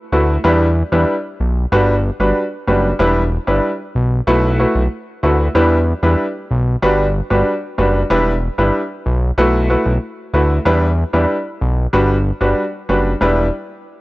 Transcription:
0.12 0.38 D2 medium
0.12 0.33 A3 medium
0.12 0.33 E4 medium
0.12 0.34 F#4 medium
0.12 0.34 B4 medium
0.44 0.83 E2 loud
0.44 0.65 G3 loud
0.44 0.65 D4 medium
0.44 0.65 E4 medium
0.44 0.65 B4 loud
0.92 1.05 E2 loud
0.92 1.13 G3 medium
0.92 1.13 D4 medium
0.92 1.13 E4 medium
0.92 1.13 B4 medium
1.40 1.66 B1 medium
1.72 2.11 G1 loud
1.72 1.93 G3 loud
1.72 1.93 D4 medium
1.72 1.93 F#4 medium
1.72 1.93 B4 loud
2.20 2.33 G1 medium
2.20 2.41 G3 medium
2.20 2.41 D4 medium
2.20 2.41 F#4 medium
2.20 2.41 B4 medium
2.67 2.93 F#1 medium
2.67 2.89 G3 medium
2.67 2.89 D4 medium
2.67 2.89 F#4 medium
2.67 2.89 B4 medium
2.99 3.38 E1 loud
2.99 3.20 G3 medium
2.99 3.21 D4 medium
2.99 3.21 E4 medium
2.99 3.21 B4 loud
3.47 3.60 G1 loud
3.47 3.68 G3 medium
3.47 3.68 D4 medium
3.47 3.68 E4 medium
3.47 3.69 B4 medium
3.95 4.21 B1 medium
4.27 4.66 B1 loud
4.27 4.57 A3 medium
4.27 4.57 E4 medium
4.27 4.57 F#4 medium
4.27 4.57 B4 loud
4.59 4.80 A3 medium
4.59 4.80 E4 medium
4.59 4.80 F#4 medium
4.59 4.81 B4 medium
4.75 4.88 B1 medium
5.23 5.49 D2 loud
5.23 5.44 A3 medium
5.23 5.44 E4 medium
5.23 5.44 F#4 medium
5.23 5.44 B4 medium
5.55 5.94 E2 loud
5.55 5.76 G3 loud
5.55 5.76 D4 medium
5.55 5.76 E4 medium
5.55 5.76 B4 loud
6.03 6.16 E2 loud
6.03 6.24 G3 medium
6.03 6.24 D4 medium
6.03 6.24 E4 medium
6.03 6.24 B4 medium
6.51 6.77 B1 medium
6.82 7.21 G1 loud
6.82 7.03 G3 loud
6.82 7.04 D4 medium
6.82 7.04 F#4 medium
6.82 7.04 B4 loud
7.30 7.43 G1 medium
7.30 7.51 G3 medium
7.30 7.51 D4 medium
7.30 7.52 F#4 medium
7.30 7.52 B4 medium
7.78 8.04 F#1 medium
7.78 7.99 G3 medium
7.78 7.99 D4 medium
7.78 7.99 F#4 medium
7.78 7.99 B4 medium
8.10 8.49 E1 loud
8.10 8.31 G3 loud
8.10 8.31 D4 medium
8.10 8.31 E4 medium
8.10 8.31 B4 loud
8.58 8.71 G1 medium
8.58 8.79 G3 medium
8.58 8.79 D4 medium
8.58 8.79 E4 medium
8.58 8.79 B4 medium
9.06 9.32 B1 medium
9.38 9.77 B1 loud
9.38 9.67 A3 medium
9.38 9.67 E4 medium
9.38 9.67 F#4 medium
9.38 9.68 B4 loud
9.70 9.91 A3 medium
9.70 9.91 E4 medium
9.70 9.91 F#4 medium
9.70 9.91 B4 medium
9.86 9.99 B1 medium
10.34 10.59 D2 loud
10.34 10.55 A3 medium
10.34 10.55 E4 medium
10.34 10.55 F#4 medium
10.34 10.55 B4 medium
10.65 11.04 E2 loud
10.65 10.86 G3 medium
10.65 10.87 D4 medium
10.65 10.87 E4 medium
10.65 10.87 B4 loud
11.13 11.26 E2 loud
11.13 11.34 G3 medium
11.13 11.34 D4 medium
11.13 11.34 E4 medium
11.13 11.35 B4 medium
11.61 11.87 B1 medium
11.93 12.32 G1 loud
11.93 12.14 G3 medium
11.93 12.14 D4 medium
11.93 12.14 F#4 medium
11.93 12.14 B4 loud
12.41 12.54 G1 medium
12.41 12.62 G3 medium
12.41 12.62 D4 medium
12.41 12.62 F#4 medium
12.41 12.62 B4 medium
12.89 13.15 F#1 medium
12.89 13.10 G3 medium
12.89 13.10 D4 medium
12.89 13.10 F#4 medium
12.89 13.10 B4 medium
13.21 13.51 E1 loud
13.21 13.45 G3 medium
13.21 13.45 D4 medium
13.21 13.45 E4 medium
13.21 13.45 B4 loud

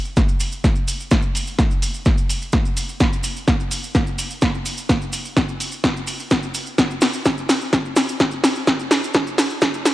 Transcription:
0.05 maracas soft
0.17 kick loud
0.17 snare soft
0.17 maracas medium
0.28 maracas soft
0.40 open hi-hat medium
0.40 maracas medium
0.52 maracas soft
0.64 kick loud
0.64 snare soft
0.64 maracas medium
0.75 maracas soft
0.88 open hi-hat medium
0.88 maracas medium
1.00 maracas soft
1.11 kick loud
1.11 snare medium
1.11 maracas medium
1.22 maracas soft
1.35 open hi-hat loud
1.35 maracas medium
1.47 maracas soft
1.59 kick loud
1.59 snare medium
1.59 maracas medium
1.71 maracas soft
1.82 open hi-hat loud
1.82 maracas medium
1.94 maracas soft
2.05 kick loud
2.05 snare soft
2.05 maracas soft
2.18 maracas soft
2.29 open hi-hat loud
2.29 maracas medium
2.42 maracas soft
2.52 kick loud
2.52 snare medium
2.52 maracas soft
2.65 maracas soft
2.77 open hi-hat loud
2.77 maracas medium
2.89 maracas soft
3.00 kick loud
3.00 snare medium
3.00 maracas soft
3.13 maracas soft
3.23 open hi-hat loud
3.23 maracas loud
3.36 maracas soft
3.48 kick loud
3.48 snare medium
3.48 maracas soft
3.60 maracas soft
3.71 open hi-hat loud
3.71 maracas medium
3.84 maracas soft
3.95 kick loud
3.95 snare medium
3.95 maracas medium
4.07 maracas soft
4.18 open hi-hat loud
4.18 maracas medium
4.31 maracas soft
4.42 kick loud
4.42 snare medium
4.42 maracas medium
4.55 maracas soft
4.65 open hi-hat loud
4.65 maracas medium
4.78 maracas soft
4.89 kick loud
4.89 snare medium
4.89 maracas medium
5.01 maracas soft
5.13 open hi-hat loud
5.13 maracas medium
5.25 maracas soft
5.37 kick loud
5.37 snare medium
5.37 maracas medium
5.49 maracas soft
5.60 open hi-hat loud
5.60 maracas medium
5.72 maracas soft
5.84 kick loud
5.84 snare medium
5.84 maracas soft
5.97 maracas soft
6.07 open hi-hat loud
6.07 maracas medium
6.20 maracas soft
6.31 kick loud
6.31 snare medium
6.31 maracas medium
6.43 maracas soft
6.54 open hi-hat loud
6.54 maracas medium
6.66 maracas soft
6.78 kick loud
6.78 snare medium
6.78 maracas medium
6.91 maracas soft
7.01 snare medium
7.01 open hi-hat loud
7.01 maracas medium
7.13 maracas soft
7.25 kick loud
7.25 snare medium
7.25 maracas medium
7.38 maracas soft
7.49 snare medium
7.49 open hi-hat loud
7.49 maracas medium
7.61 maracas soft
7.73 kick loud
7.73 snare medium
7.73 maracas soft
7.85 maracas soft
7.96 snare medium
7.96 open hi-hat loud
7.96 maracas medium
8.09 maracas soft
8.20 kick loud
8.20 snare medium
8.20 maracas medium
8.31 maracas soft
8.44 snare medium
8.44 open hi-hat loud
8.44 maracas medium
8.56 maracas soft
8.67 kick loud
8.67 snare medium
8.67 maracas medium
8.79 maracas soft
8.91 snare medium
8.91 open hi-hat loud
8.91 maracas medium
9.04 maracas soft
9.14 kick loud
9.14 snare medium
9.14 maracas medium
9.27 maracas soft
9.38 snare medium
9.38 open hi-hat loud
9.38 maracas medium
9.50 maracas soft
9.61 kick loud
9.61 snare medium
9.61 maracas soft
9.74 maracas soft
9.85 snare medium
9.85 open hi-hat loud
9.85 maracas medium

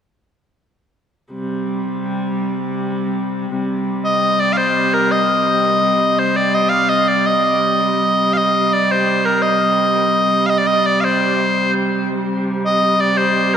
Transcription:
1.34 3.49 C3 medium
1.34 3.50 G3 medium
3.49 7.80 C3 medium
3.49 7.80 G3 medium
4.05 4.40 D#5 medium
4.40 4.53 D5 medium
4.53 4.57 F5 medium
4.57 4.94 C5 medium
4.94 5.11 A#4 medium
5.11 6.19 D#5 medium
6.19 6.36 C5 medium
6.36 6.54 D5 medium
6.54 6.69 D#5 medium
6.69 6.89 F5 medium
6.89 7.08 D#5 medium
7.08 7.26 D5 medium
7.26 8.33 D#5 medium
7.80 12.13 C3 medium
7.80 12.14 G3 medium
8.33 8.37 F5 medium
8.37 8.73 D#5 medium
8.73 8.92 D5 medium
8.92 9.25 C5 medium
9.25 9.42 A#4 medium
9.42 10.46 D#5 medium
10.46 10.58 D#5 medium
10.46 10.50 F5 medium
10.58 10.67 D5 medium
10.67 10.86 D#5 medium
10.86 11.01 D5 medium
11.01 11.73 C5 medium
11.01 11.04 F5 medium
12.13 13.57 C3 medium
12.13 13.57 G3 medium
12.66 13.00 D#5 medium
13.01 13.17 D5 medium
13.17 13.54 C5 medium

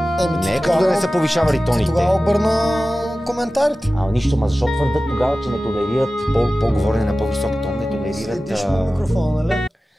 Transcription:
0.00 1.38 D#2 loud
0.00 0.21 D#3 medium
0.00 0.60 A#3 medium
0.00 0.64 F4 loud
0.23 1.41 D#3 medium
0.62 2.19 A#3 medium
0.62 1.82 D#4 medium
1.42 1.80 A#1 medium
1.42 2.61 D#3 medium
1.82 3.80 D#2 loud
1.82 4.21 A#2 medium
1.82 3.80 D#4 loud
2.22 3.01 A#3 medium
2.63 3.82 D#3 medium
3.02 4.21 A#3 medium
3.83 4.23 G#1 medium
3.83 4.23 D#3 medium
4.24 6.24 C#2 loud
4.24 5.04 C#3 medium
4.65 5.44 G#3 medium
4.65 5.09 A#4 loud
5.06 6.26 C#3 medium
5.06 5.47 G#4 loud
5.46 7.04 G#3 medium
5.46 6.72 G#4 loud
6.27 6.66 G#1 medium
6.27 7.48 C#3 medium
6.68 8.65 C#2 loud
6.68 9.05 G#2 medium
6.68 8.71 C#4 loud
7.09 7.88 G#3 medium
7.49 8.68 C#3 medium
7.89 9.06 G#3 medium
8.69 9.07 F1 medium
8.69 9.08 C#3 medium
9.09 9.68 A#1 loud
9.09 9.48 A#3 medium
9.50 9.68 A#3 medium
9.50 9.68 F#4 loud

